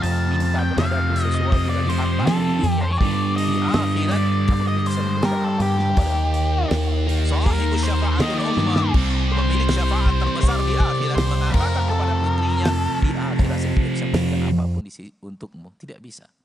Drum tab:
CC |----------------|----------------|----------------|x-------------x-|
HH |o-o-o-o-o-o-o-o-|o-o-o-o-o-o-o-o-|o-o-o-o-o-o-o---|----o---o---o---|
SD |----o-------o---|----o-------o--o|----o-------o-oo|----o--o---oo---|
BD |--------o-------|o-------o-------|o-------o-------|o-----o-o-o---o-|

CC |----------------|
HH |----o---o---o---|
SD |----o-------o---|
BD |------o-o-o-----|